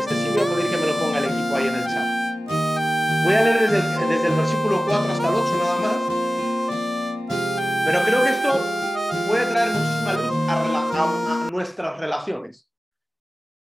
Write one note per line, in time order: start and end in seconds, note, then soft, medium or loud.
0.00 0.11 A#4 medium
0.06 0.69 A#2 medium
0.06 0.69 D3 medium
0.06 0.66 F3 medium
0.06 0.68 A#3 medium
0.06 0.69 C4 medium
0.06 0.36 D5 medium
0.11 0.70 F4 medium
0.37 1.28 D5 medium
0.67 0.98 F3 soft
0.67 0.99 A#3 soft
0.67 0.98 C4 medium
0.67 0.97 F4 medium
0.98 1.27 F3 soft
0.98 1.28 A#3 soft
0.98 1.29 C4 soft
0.98 1.29 F4 soft
1.27 1.59 F3 medium
1.27 1.59 A#3 medium
1.27 1.88 F5 medium
1.31 1.59 C4 medium
1.31 1.57 F4 medium
1.58 1.87 F3 soft
1.58 1.88 A#3 soft
1.58 1.89 C4 soft
1.58 1.89 F4 soft
1.87 2.48 F3 soft
1.87 2.49 A#3 soft
1.87 2.50 C4 medium
1.87 2.33 G5 medium
1.92 2.50 F4 soft
2.48 3.07 D#3 medium
2.48 3.09 A#3 medium
2.48 3.09 D#4 medium
2.48 3.09 G4 medium
2.48 2.80 D#5 medium
2.78 3.71 G5 medium
3.08 3.39 D#3 soft
3.08 3.40 A#3 soft
3.08 3.39 D#4 soft
3.08 3.37 G4 medium
3.38 3.69 A#3 soft
3.38 3.70 D#4 soft
3.38 3.69 G4 soft
3.69 4.00 D#3 medium
3.69 4.00 A#3 soft
3.69 4.00 D#4 medium
3.69 3.98 G4 medium
3.69 4.00 F5 medium
3.98 4.29 A#3 soft
3.98 4.29 D#4 soft
3.98 4.30 G4 soft
3.98 4.90 C5 medium
4.28 4.89 D#3 soft
4.28 4.89 A#3 medium
4.28 4.90 D#4 medium
4.28 4.91 G4 medium
4.89 5.50 D3 medium
4.89 5.50 F3 medium
4.89 5.50 A#3 medium
4.89 5.52 C4 medium
4.89 5.53 F4 medium
4.89 5.19 D5 medium
5.19 6.06 C5 medium
5.50 5.81 F3 soft
5.50 5.80 A#3 soft
5.50 5.79 C4 soft
5.50 5.77 F4 medium
5.79 6.09 A#3 soft
5.79 6.09 C4 soft
5.79 6.10 F4 soft
6.08 6.39 F3 medium
6.08 6.40 A#3 soft
6.08 6.39 C4 medium
6.08 6.37 F4 medium
6.08 6.71 C5 medium
6.38 6.70 A#3 soft
6.38 6.71 C4 soft
6.38 6.70 F4 soft
6.69 7.30 F3 soft
6.69 7.30 A#3 medium
6.69 7.30 C4 medium
6.69 7.15 D5 medium
6.74 7.31 F4 medium
7.29 7.91 C3 medium
7.29 7.91 F3 medium
7.29 7.91 G#3 medium
7.29 7.93 F4 medium
7.29 7.92 G4 medium
7.29 7.61 F5 medium
7.60 8.52 G5 loud
7.91 8.21 F3 medium
7.91 8.22 G#3 soft
7.91 8.21 F4 medium
7.91 8.20 G4 medium
8.21 8.52 G#3 soft
8.21 8.52 F4 soft
8.21 8.51 G4 soft
8.50 8.82 F3 medium
8.50 8.82 G#3 medium
8.50 8.98 F5 medium
8.54 8.83 F4 medium
8.54 8.81 G4 medium
8.82 9.12 G#3 soft
8.82 9.13 F4 soft
8.82 9.12 G4 soft
8.97 9.13 D#5 medium
9.12 9.74 F3 soft
9.12 9.73 G#3 medium
9.12 9.75 F4 medium
9.12 9.73 G4 medium
9.12 9.55 F5 medium
9.56 10.18 F5 medium
9.74 10.33 A#2 medium
9.74 10.31 D#3 medium
9.74 10.32 A#3 medium
9.74 10.33 D#4 medium
9.74 10.34 F4 medium
10.16 10.32 D#5 medium
10.30 10.62 D#3 soft
10.30 10.62 A#3 soft
10.30 10.93 C5 medium
10.34 10.63 D#4 soft
10.34 10.61 F4 soft
10.62 10.91 A#3 soft
10.62 10.93 D#4 soft
10.62 10.92 F4 soft
10.92 11.22 F3 medium
10.92 11.22 A#3 soft
10.92 11.23 D4 medium
10.92 11.22 F4 medium
10.92 11.49 A#4 medium
11.23 11.49 A#3 soft
11.23 11.49 D4 soft
11.23 11.49 F4 soft